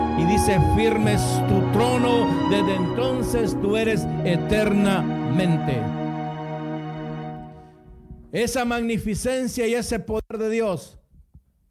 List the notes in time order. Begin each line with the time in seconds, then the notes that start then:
Already playing: D#2 A#2 A#3 D#4 F#4 G#5
0.17 F#4
0.61 D#4
1.02 B1 B2 C#4 D#4 F#5
1.47 F#2
1.70 G#5
1.91 C#4 A#5
2.37 D#4 B5
2.85 F#4
3.35 D#4
3.84 D#2 D#3 A#3 D#4 F#5
3.91 D#3
3.98 A#3
4.05 D#4
4.12 F#4
4.19 D#5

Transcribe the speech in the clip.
Y dice, firmes tu trono, desde entonces tú eres eternamente. Esa magnificencia y ese poder de Dios